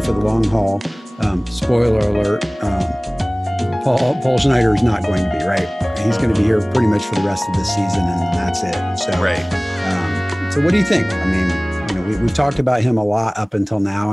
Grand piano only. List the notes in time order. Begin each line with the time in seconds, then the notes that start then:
0.04 A#3 B3 F#4
1.62 B3 D#4 F4 C#5
2.15 D#5
2.67 F5
3.20 F#5
3.46 F5
3.59 G#3 A#3 F4
3.72 G#5
3.99 F#5
4.25 F5
4.51 F#5
5.04 D#5
5.31 F5
5.57 D#5
5.84 C#5
6.10 A#4
6.35 G#3 A#3 F4
6.76 A#5
7.16 G#5
7.42 A#5
7.68 F5
7.95 F#5
8.21 F5
8.33 G#3 A#3 F4
8.48 F#5
8.74 F#5
9.01 D#5
9.51 F#3 G#3 C#4 G#4 F5
9.58 A#3
10.69 F#3 A#3 C#4 F4 A#4
11.08 F#3 C#4 D#4 F4 A#4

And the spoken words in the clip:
for the long haul. Um, spoiler alert: um, Paul Paul Schneider is not going to be right. He's going to be here pretty much for the rest of the season, and then that's it. So, right. Um, so what do you think? I mean, you know, we, we've talked about him a lot up until now.